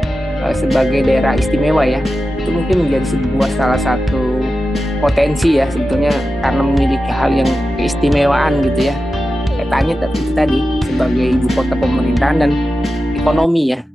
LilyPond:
<<
  \new Staff \with { instrumentName = "Soft synth lead" } { \time 4/4 \key bes \major \tempo 4 = 89 d''8 c''4 bes'8 c''4 aes'8. r16 | r1 | r8 d''8 f''4 g''4 f''4 | d''4 f''4 bes'4 ees'4 |
d'8 c'4 bes8 d'4 bes8. r16 | }
  \new Staff \with { instrumentName = "Ambient pad" } { \time 4/4 \key bes \major << { <aes ees'>1~ | <aes ees'>1 | g'1 | d''1 |
<d' f''>1 | } \\ { <aes' c''>1~ | <aes' c''>1 | <bes f'>1~ | <bes f'>1 |
<f' bes'>1 | } >> }
  \new Staff \with { instrumentName = "Clean electric guitar" } { \time 4/4 \key bes \major <ees c'>8 ees8 aes8 c'8 aes8 c'8 aes8 c'8 | <ees c'>8 ees8 aes8 c'8 aes8 c'8 aes8 c'8 | <f d'>8 f8 bes8 d'8 bes8 d'8 bes8 d'8 | <f g'>8 bes8 d'8 g'8 d'8 g'4 g'8 |
<f d'>8 f8 bes8 d'8 bes8 d'8 bes8 d'8 | }
  \new Staff \with { instrumentName = "Analog synth bass" } { \clef bass \time 4/4 \key bes \major aes,,8. aes,,8. aes,,2 g,,8 | aes,,8. aes,,8. aes,,2~ aes,,8 | bes,,8. bes,,8. bes,,2 a,,8 | bes,,8. bes,,8. bes,,2~ bes,,8 |
bes,,8. bes,,8. bes,,2 a,,8 | }
  \new DrumStaff \with { instrumentName = "Drums" } \drummode { \time 4/4 <bd tomfh>8. tomfh16 sn8 tomfh8 <bd tomfh>4 sn4 | <bd tomfh>8. tomfh16 sn8 tomfh8 <bd tomfh>4 sn8 bd8 | <bd tomfh>8. tomfh16 sn8 tomfh8 <bd tomfh>4 sn4 | <bd tomfh>8. tomfh16 sn8 tomfh8 <bd tomfh>8 bd8 sn8 tomfh8 |
<cymc bd tomfh>8. tomfh16 sn8 tomfh8 <bd tomfh>4 sn8 tomfh8 | }
>>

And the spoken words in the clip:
uh, sebagai daerah istimewa ya, itu mungkin menjadi sebuah salah satu potensi ya sebetulnya karena memiliki hal yang keistimewaan gitu ya. Kaitannya itu tadi sebagai ibu kota pemerintahan dan ekonomi ya.